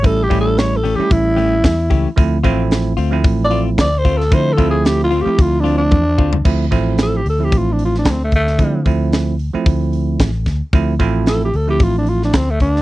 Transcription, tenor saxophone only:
0.06 0.24 A4 loud
0.23 0.40 G4 loud
0.41 0.60 A4 loud
0.59 0.78 C#5 loud
0.77 0.97 A4 medium
0.95 1.14 G4 loud
1.12 2.16 E4 loud
3.45 3.61 D5 loud
3.81 4.00 D5 loud
3.98 4.19 C5 loud
4.18 4.36 A4 loud
4.34 4.55 C5 loud
4.53 4.69 A4 medium
4.70 4.88 G#4 loud
4.86 5.03 G4 loud
5.04 5.23 F4 loud
5.21 5.43 G4 loud
5.42 5.62 F4 loud
5.60 5.76 D4 loud
5.78 6.45 D4 loud
7.03 7.18 A4 loud
7.16 7.27 G4 medium
7.30 7.46 A4 medium
7.44 7.59 G4 medium
7.58 7.74 F4 medium
7.72 7.81 D4 medium
7.85 7.96 F4 medium
7.99 8.13 D4 medium
8.11 8.22 C4 medium
8.24 8.34 A3 medium
8.36 8.86 A3 loud
11.29 11.42 A4 loud
11.45 11.57 G4 medium
11.56 11.68 A4 medium
11.70 11.85 G4 loud
11.83 11.95 F4 loud
11.98 12.10 D4 medium
12.09 12.22 F4 medium
12.24 12.37 D4 medium
12.36 12.52 C4 medium
12.50 12.61 A3 loud
12.61 12.81 D4 loud

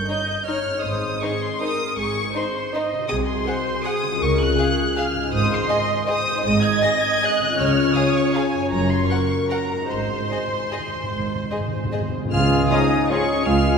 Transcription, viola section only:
0.08 0.46 D#5 medium
0.48 0.83 C#5 medium
0.83 1.22 C5 medium
1.21 1.60 G#4 medium
1.61 1.97 A#4 medium
1.97 2.35 G#4 medium
2.34 2.72 C5 medium
2.73 3.10 D#5 medium
3.10 3.47 G#4 medium
3.46 3.84 C5 medium
3.85 4.20 G#4 medium
4.20 4.56 A#4 medium
4.57 5.31 G#4 medium
5.32 5.68 C5 medium
5.69 6.07 D#5 medium
6.07 6.44 C5 medium
6.44 7.58 D#5 medium
7.58 8.69 C#5 medium
8.72 9.09 C#5 medium
9.09 9.89 A#4 medium
9.90 12.10 C5 medium
12.71 12.79 G#3 medium
12.71 12.79 C#4 medium
13.10 13.18 G#3 medium
13.10 13.18 C#4 medium

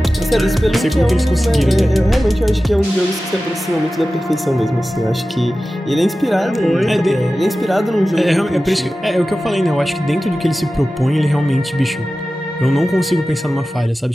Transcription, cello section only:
0.00 2.78 D#3 medium
0.00 2.78 F#3 medium
0.00 2.79 D#4 medium
2.83 13.87 D#3 medium
2.83 13.87 F#3 medium
2.83 5.59 F4 medium
5.60 8.36 G#4 medium
8.37 11.14 F4 medium
11.15 13.87 A#4 medium

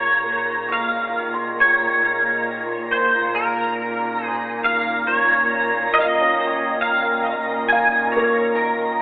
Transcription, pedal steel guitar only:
0.00 0.72 C#5 medium
0.72 1.34 F5 medium
1.60 2.87 C#5 medium
2.91 3.36 C5 medium
3.35 4.25 A#4 medium
4.25 4.68 G#4 medium
4.64 5.09 F5 medium
5.07 5.97 C#5 loud
5.94 6.00 D#5 medium
6.00 6.08 F5 medium
6.08 6.81 D#5 medium
6.81 7.68 F5 medium
7.69 8.13 G#5 medium
8.12 8.57 C#5 medium
8.55 9.01 A#4 medium

